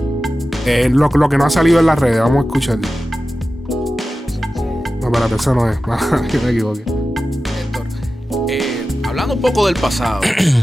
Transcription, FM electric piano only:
0, 0, Header, 1, 2, 480
1, 0, Start_track
1, 0, Tempo, 576923
1, 1881, Time_signature, 4, 2, 24, 8
1, 8541, End_track
2, 0, Start_track
2, 0, Title_t, "FM electric piano"
2, 0, Program_c, 0, 5
2, 0, Control_c, 0, 64, 127
2, 0, Note_on_c, 0, 59, 83
2, 0, Note_on_c, 0, 61, 72
2, 0, Note_on_c, 0, 64, 76
2, 0, Note_on_c, 0, 68, 91
2, 1128, Note_off_c, 0, 59, 0
2, 1132, Note_off_c, 0, 61, 0
2, 1136, Note_off_c, 0, 64, 0
2, 1140, Note_off_c, 0, 68, 0
2, 1146, Note_on_c, 0, 59, 84
2, 1156, Note_on_c, 0, 61, 76
2, 1165, Note_on_c, 0, 64, 76
2, 1173, Note_on_c, 0, 68, 91
2, 1847, Note_off_c, 0, 59, 0
2, 1851, Note_off_c, 0, 61, 0
2, 1856, Note_off_c, 0, 64, 0
2, 1860, Note_off_c, 0, 68, 0
2, 1869, Note_on_c, 0, 59, 86
2, 1877, Note_on_c, 0, 63, 74
2, 1885, Note_on_c, 0, 66, 75
2, 1893, Control_c, 0, 64, 0
2, 1895, Note_on_c, 0, 68, 89
2, 2027, Control_c, 0, 64, 127
2, 3048, Note_off_c, 0, 59, 0
2, 3052, Note_off_c, 0, 63, 0
2, 3056, Note_off_c, 0, 66, 0
2, 3061, Note_off_c, 0, 68, 0
2, 3067, Note_on_c, 0, 59, 88
2, 3076, Note_on_c, 0, 63, 75
2, 3085, Note_on_c, 0, 66, 81
2, 3094, Note_on_c, 0, 68, 90
2, 3767, Note_off_c, 0, 59, 0
2, 3771, Note_off_c, 0, 63, 0
2, 3776, Note_off_c, 0, 66, 0
2, 3780, Note_off_c, 0, 68, 0
2, 3787, Note_on_c, 0, 59, 84
2, 3795, Note_on_c, 0, 63, 75
2, 3806, Note_on_c, 0, 66, 71
2, 3813, Note_on_c, 0, 68, 92
2, 4967, Note_off_c, 0, 59, 0
2, 4971, Note_off_c, 0, 63, 0
2, 4976, Note_off_c, 0, 66, 0
2, 4980, Note_off_c, 0, 68, 0
2, 4995, Note_on_c, 0, 59, 85
2, 4997, Note_on_c, 0, 63, 84
2, 5003, Note_on_c, 0, 66, 83
2, 5005, Note_on_c, 0, 68, 101
2, 5465, Note_off_c, 0, 59, 0
2, 5466, Note_off_c, 0, 63, 0
2, 5469, Note_off_c, 0, 66, 0
2, 5470, Note_off_c, 0, 68, 0
2, 5491, Control_c, 0, 64, 0
2, 5659, Control_c, 0, 64, 127
2, 5710, Note_on_c, 0, 59, 87
2, 5719, Note_on_c, 0, 61, 76
2, 5727, Note_on_c, 0, 64, 76
2, 5735, Note_on_c, 0, 68, 87
2, 6888, Note_off_c, 0, 59, 0
2, 6893, Note_off_c, 0, 61, 0
2, 6897, Note_off_c, 0, 64, 0
2, 6901, Note_off_c, 0, 68, 0
2, 6908, Note_on_c, 0, 59, 88
2, 6916, Note_on_c, 0, 61, 77
2, 6924, Note_on_c, 0, 64, 83
2, 6933, Note_on_c, 0, 68, 94
2, 7608, Note_off_c, 0, 59, 0
2, 7611, Note_off_c, 0, 61, 0
2, 7616, Note_off_c, 0, 64, 0
2, 7620, Note_off_c, 0, 68, 0
2, 7626, Note_on_c, 0, 59, 84
2, 7635, Note_on_c, 0, 61, 77
2, 7644, Note_on_c, 0, 64, 77
2, 7653, Note_on_c, 0, 68, 86
2, 8541, Note_off_c, 0, 59, 0
2, 8541, Note_off_c, 0, 61, 0
2, 8541, Note_off_c, 0, 64, 0
2, 8541, Note_off_c, 0, 68, 0
2, 8541, End_track
0, 0, End_of_file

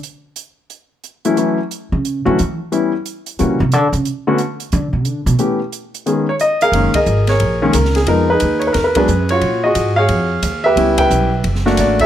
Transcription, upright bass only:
0, 0, Header, 1, 3, 480
1, 0, Start_track
1, 0, Tempo, 335196
1, 73, Time_signature, 4, 2, 24, 8
1, 17260, End_track
2, 0, Start_track
2, 0, Title_t, "Upright bass"
2, 0, Program_c, 0, 32
2, 2753, Note_on_c, 0, 49, 84
2, 3205, Note_off_c, 0, 49, 0
2, 3240, Note_on_c, 0, 50, 94
2, 3414, Note_off_c, 0, 50, 0
2, 3434, Note_on_c, 0, 52, 98
2, 3612, Note_off_c, 0, 52, 0
2, 4875, Note_on_c, 0, 49, 88
2, 5149, Note_off_c, 0, 49, 0
2, 5158, Note_on_c, 0, 48, 96
2, 5344, Note_off_c, 0, 48, 0
2, 5344, Note_on_c, 0, 50, 108
2, 5612, Note_off_c, 0, 50, 0
2, 5620, Note_on_c, 0, 49, 90
2, 5800, Note_off_c, 0, 49, 0
2, 6770, Note_on_c, 0, 50, 96
2, 7048, Note_off_c, 0, 50, 0
2, 7057, Note_on_c, 0, 47, 74
2, 7238, Note_off_c, 0, 47, 0
2, 7238, Note_on_c, 0, 50, 102
2, 7528, Note_off_c, 0, 50, 0
2, 7537, Note_on_c, 0, 47, 98
2, 7647, Note_off_c, 0, 47, 0
2, 9620, Note_on_c, 0, 30, 80
2, 9915, Note_off_c, 0, 30, 0
2, 10117, Note_on_c, 0, 32, 95
2, 10588, Note_off_c, 0, 32, 0
2, 10605, Note_on_c, 0, 34, 87
2, 11073, Note_off_c, 0, 34, 0
2, 11085, Note_on_c, 0, 37, 94
2, 11549, Note_off_c, 0, 37, 0
2, 11558, Note_on_c, 0, 41, 80
2, 12031, Note_off_c, 0, 41, 0
2, 12054, Note_on_c, 0, 39, 94
2, 12520, Note_off_c, 0, 39, 0
2, 12527, Note_on_c, 0, 40, 87
2, 12997, Note_off_c, 0, 40, 0
2, 13008, Note_on_c, 0, 42, 93
2, 13475, Note_off_c, 0, 42, 0
2, 13483, Note_on_c, 0, 46, 82
2, 13957, Note_off_c, 0, 46, 0
2, 13968, Note_on_c, 0, 44, 96
2, 14440, Note_off_c, 0, 44, 0
2, 14449, Note_on_c, 0, 41, 83
2, 14922, Note_off_c, 0, 41, 0
2, 14930, Note_on_c, 0, 39, 87
2, 15400, Note_off_c, 0, 39, 0
2, 15409, Note_on_c, 0, 37, 74
2, 15884, Note_off_c, 0, 37, 0
2, 15903, Note_on_c, 0, 35, 90
2, 16373, Note_off_c, 0, 35, 0
2, 16383, Note_on_c, 0, 30, 80
2, 16854, Note_off_c, 0, 30, 0
2, 16876, Note_on_c, 0, 33, 85
2, 17260, Note_off_c, 0, 33, 0
2, 17260, End_track
3, 0, Start_track
3, 0, Title_t, "Muted upright bass strokes"
3, 9937, Note_on_c, 9, 29, 35
3, 10080, Note_off_c, 9, 29, 0
3, 17260, End_track
0, 0, End_of_file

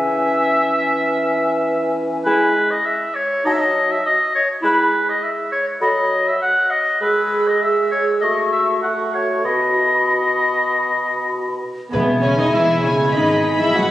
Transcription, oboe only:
0, 0, Header, 1, 2, 480
1, 0, Start_track
1, 0, Key_signature, 4, "major"
1, 0, Tempo, 595238
1, 1825, Time_signature, 4, 2, 24, 8
1, 5664, Tempo, 611621
1, 11067, End_track
2, 0, Start_track
2, 0, Title_t, "Oboe"
2, 0, Program_c, 0, 68
2, 0, Note_on_c, 0, 76, 88
2, 1551, Note_off_c, 0, 76, 0
2, 1815, Note_on_c, 0, 71, 81
2, 2183, Note_on_c, 0, 75, 82
2, 2195, Note_off_c, 0, 71, 0
2, 2303, Note_on_c, 0, 76, 68
2, 2315, Note_off_c, 0, 75, 0
2, 2538, Note_on_c, 0, 73, 80
2, 2550, Note_off_c, 0, 76, 0
2, 2785, Note_on_c, 0, 75, 76
2, 2797, Note_off_c, 0, 73, 0
2, 2842, Note_on_c, 0, 76, 63
2, 2854, Note_off_c, 0, 75, 0
2, 2894, Note_on_c, 0, 75, 72
2, 2906, Note_off_c, 0, 76, 0
2, 3156, Note_on_c, 0, 76, 76
2, 3168, Note_off_c, 0, 75, 0
2, 3267, Note_off_c, 0, 76, 0
2, 3272, Note_on_c, 0, 75, 90
2, 3503, Note_off_c, 0, 75, 0
2, 3508, Note_on_c, 0, 73, 71
2, 3614, Note_off_c, 0, 73, 0
2, 3745, Note_on_c, 0, 71, 84
2, 4107, Note_on_c, 0, 75, 73
2, 4119, Note_off_c, 0, 71, 0
2, 4219, Note_on_c, 0, 76, 69
2, 4232, Note_off_c, 0, 75, 0
2, 4448, Note_off_c, 0, 76, 0
2, 4452, Note_on_c, 0, 73, 77
2, 4561, Note_off_c, 0, 73, 0
2, 4690, Note_on_c, 0, 75, 73
2, 5065, Note_on_c, 0, 76, 67
2, 5077, Note_off_c, 0, 75, 0
2, 5171, Note_off_c, 0, 76, 0
2, 5176, Note_on_c, 0, 78, 89
2, 5407, Note_on_c, 0, 75, 73
2, 5419, Note_off_c, 0, 78, 0
2, 5648, Note_off_c, 0, 75, 0
2, 5653, Note_on_c, 0, 71, 76
2, 6018, Note_on_c, 0, 75, 65
2, 6030, Note_off_c, 0, 71, 0
2, 6133, Note_on_c, 0, 76, 65
2, 6145, Note_off_c, 0, 75, 0
2, 6360, Note_off_c, 0, 76, 0
2, 6365, Note_on_c, 0, 73, 73
2, 6474, Note_off_c, 0, 73, 0
2, 6595, Note_on_c, 0, 75, 59
2, 6706, Note_off_c, 0, 75, 0
2, 6841, Note_on_c, 0, 76, 68
2, 6951, Note_off_c, 0, 76, 0
2, 7083, Note_on_c, 0, 78, 66
2, 7328, Note_on_c, 0, 73, 52
2, 7340, Note_off_c, 0, 78, 0
2, 7566, Note_on_c, 0, 75, 61
2, 7577, Note_off_c, 0, 73, 0
2, 9267, Note_off_c, 0, 75, 0
2, 9506, Note_on_c, 0, 80, 57
2, 11067, Note_off_c, 0, 80, 0
2, 11067, End_track
0, 0, End_of_file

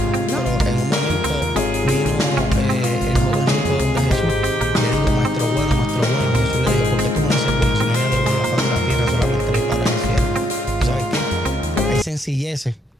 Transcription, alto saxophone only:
0, 0, Header, 1, 2, 480
1, 0, Start_track
1, 0, Tempo, 638298
1, 1172, Time_signature, 4, 2, 24, 8
1, 9038, End_track
2, 0, Start_track
2, 0, Title_t, "Alto saxophone"
2, 0, Program_c, 0, 65
2, 0, Note_on_c, 0, 65, 78
2, 213, Note_off_c, 0, 65, 0
2, 218, Note_on_c, 0, 65, 79
2, 665, Note_off_c, 0, 65, 0
2, 697, Note_on_c, 0, 70, 81
2, 1177, Note_on_c, 0, 68, 87
2, 1189, Note_off_c, 0, 70, 0
2, 1650, Note_on_c, 0, 65, 74
2, 1661, Note_off_c, 0, 68, 0
2, 1932, Note_off_c, 0, 65, 0
2, 2133, Note_on_c, 0, 65, 81
2, 2614, Note_on_c, 0, 68, 81
2, 2625, Note_off_c, 0, 65, 0
2, 3092, Note_on_c, 0, 67, 92
2, 3103, Note_off_c, 0, 68, 0
2, 3579, Note_on_c, 0, 63, 83
2, 3590, Note_off_c, 0, 67, 0
2, 4051, Note_off_c, 0, 63, 0
2, 4056, Note_on_c, 0, 63, 84
2, 4535, Note_on_c, 0, 70, 96
2, 4546, Note_off_c, 0, 63, 0
2, 5019, Note_on_c, 0, 68, 89
2, 5030, Note_off_c, 0, 70, 0
2, 5296, Note_off_c, 0, 68, 0
2, 5499, Note_on_c, 0, 70, 92
2, 5980, Note_on_c, 0, 72, 89
2, 5991, Note_off_c, 0, 70, 0
2, 6460, Note_on_c, 0, 70, 89
2, 6471, Note_off_c, 0, 72, 0
2, 6936, Note_on_c, 0, 68, 86
2, 6947, Note_off_c, 0, 70, 0
2, 7421, Note_on_c, 0, 65, 90
2, 7432, Note_off_c, 0, 68, 0
2, 7894, Note_off_c, 0, 65, 0
2, 7898, Note_on_c, 0, 65, 83
2, 8373, Note_on_c, 0, 70, 88
2, 8384, Note_off_c, 0, 65, 0
2, 8653, Note_off_c, 0, 70, 0
2, 8852, Note_on_c, 0, 68, 90
2, 9038, Note_off_c, 0, 68, 0
2, 9038, End_track
0, 0, End_of_file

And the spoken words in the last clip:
No. Pero en un momento vino eh, el joven rico donde Jesús y le dijo, maestro bueno, maestro bueno. Jesús le dijo, ¿por qué tú me dices bueno? Si no hay nadie bueno en la faz de la tierra, solamente mi Padre en el cielo. ¿Tú sabes qué? Hay sencilleces